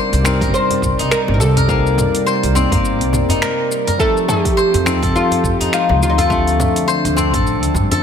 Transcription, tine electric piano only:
Already playing: G3 C4 D#4 A#4
0.23 G3 C4 D#4
0.27 A#4
1.68 G3 C4 D#4 A#4
2.54 G3 A#3 C4 D#4
3.98 F3 C4 D#4 A4
4.84 F3 C4 D#4 A4
6.29 F3 C4 D4 A4
7.15 F3 C4 D4 A4
7.89 F3 C4 D4
7.93 A4

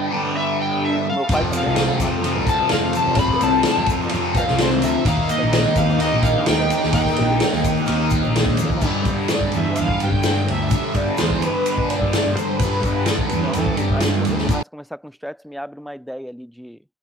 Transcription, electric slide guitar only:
Already playing: G5
0.37 E5
0.62 G5
0.85 E5
1.10 F5
1.36 G5
1.57 F5
2.49 A5
2.71 F5
2.97 A5
3.19 B5
3.43 A5
4.37 F5
4.61 C5
4.84 E5
5.07 F5
5.31 D#5
5.77 F5
6.01 D#5
6.24 F5
6.48 G5
6.94 G5
7.86 F5

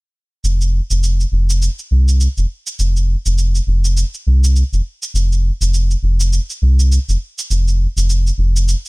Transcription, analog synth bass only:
0.44 F1
0.90 F1
1.32 F1
1.91 C2
2.37 F1
2.79 F1
3.26 F1
3.67 F1
4.27 C2
4.73 F1
5.14 F1
5.61 F1
6.03 F1
6.62 C2
7.09 F1
7.50 F1
7.96 F1
8.38 F1

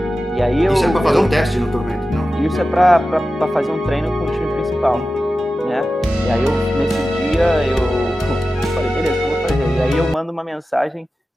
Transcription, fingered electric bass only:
Already playing: G#1
0.39 G#1
1.25 G#1
2.12 D#2
3.86 A#1
4.72 D#2
6.04 F#1
7.33 F#1
8.21 F#1
9.49 C#2

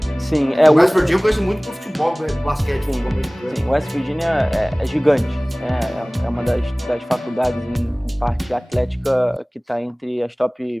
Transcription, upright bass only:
0.02 C2
0.98 B1
1.31 B1
2.27 F#1
2.59 G1
3.57 B1
4.41 G1
4.53 A1
4.86 B1
5.17 C2
6.15 B1
6.47 B1
7.44 F#1
7.75 G1
8.74 B1

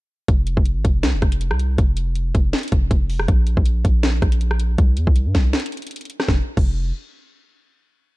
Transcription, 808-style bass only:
0.28 F1
0.57 F1
0.76 G#1
0.85 F1
1.03 C2
1.13 F1
1.22 F1
1.51 C2
1.78 F1
2.35 F1
2.72 F1
2.91 F1
3.28 A#1
3.57 A#1
3.85 A#1
4.22 A#1
4.78 C2
4.97 E2
5.07 C2
5.26 G2
5.35 C2
6.28 F1
6.57 F1

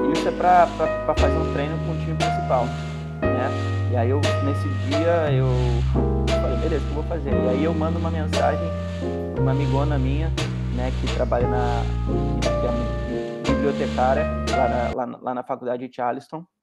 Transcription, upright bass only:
Already playing: G#1
1.17 D#2
3.24 G2
5.27 C2
7.31 F2
9.36 C2
10.38 B1
11.40 A#1
13.11 muted upright bass stroke
13.47 D2

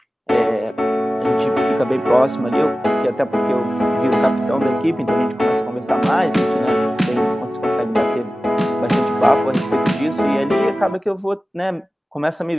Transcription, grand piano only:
0.29 A3 C#4 F#4 A4
0.78 A3 C#4 F#4 A4
1.25 A3 C#4 F#4 A4
1.56 A3 C#4 F#4 A4
2.05 A3 C#4 F#4 A4
2.52 A3 C#4 F#4 A4
2.84 G#3 B3 E4 G#4
3.33 G#3 B3 E4 G#4
3.80 G#3 B3 E4 G#4
4.12 G#3 B3 E4 G#4
4.61 G#3 B3 E4 G#4
5.08 G#3 B3 E4 G#4
5.40 A3 C#4 F#4 A4
5.88 A3 C#4 F#4 A4
6.35 A3 C#4 F#4 A4
6.67 A3 C#4 F#4 A4
7.16 A3 C#4 F#4 A4
7.63 A3 C#4 F#4 A4
7.95 G#3 B3 E4 G#4
8.44 G#3 B3 E4 G#4
8.91 G#3 B3 E4 G#4
9.22 G#3 B3 E4 G#4
9.71 G#3 B3 E4 G#4
10.18 G#3 B3 E4 G#4
10.50 G3 C4 E4 G4

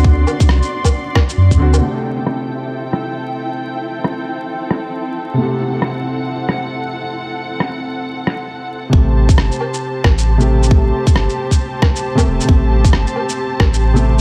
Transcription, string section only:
Already playing: F#4 D5 C6
1.81 C4 A4 G5
5.38 F#5
8.92 G4 C5 A5

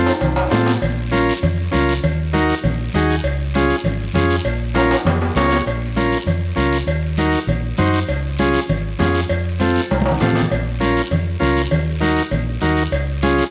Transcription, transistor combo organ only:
Already playing: C4 F4 A4
0.51 C4 F4 A4
1.11 C#4 F4 A#4
1.71 C#4 F4 A#4
2.33 D#4 F#4 A#4
2.94 D#4 F#4 G#4
3.55 C#4 F4 G#4
4.15 C#4 F4 G#4
4.74 C#4 F4 A#4
5.36 C#4 F4 A#4 C#5
5.96 C#4 F4 A#4
6.56 C#4 F4 A#4
7.18 D#4 F#4 A#4
7.78 D#4 F#4 C5
8.39 C#4 F4 G#4
8.99 C#4 F4 G#4
9.60 C4 F4 A4
10.21 C4 F4 A4
10.80 C#4 F4 A#4
11.40 C#4 F4 A#4
12.00 D#4 F#4 A#4
12.61 D#4 F#4 A#4
13.23 C#4 F4 G#4

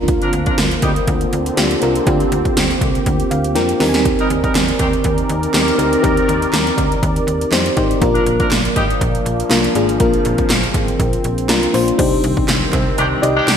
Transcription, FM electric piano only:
Already playing: C4 D4 F4 A#4
1.56 C4 D4 F4 G4
1.81 C4 D4 F4 A#4
2.06 C4 D4 F4 G4
3.31 F5
3.55 C4 D4 F4 A#4 G5
3.80 C4 D#4 G4 A#4
3.89 G#5
5.53 C4 D#4 G4 A#4
5.78 C4 D#4 G4 A#4
6.02 C4 D#4 G4 A#4
7.51 C4 D#4 G4 C5
7.76 C4 D#4 G4 C5
8.01 A#3 D4 F4 A#4
9.49 A#3 D4 F4 A#4
9.75 A#3 D4 F4 G#4
9.99 A#3 D4 F4 A#4
11.48 A#3 D4 F4 A#4
11.73 A#3 D4 F4 C5
11.98 D4 D#4 G4 C5
13.22 D#4 G4 D5 D#5

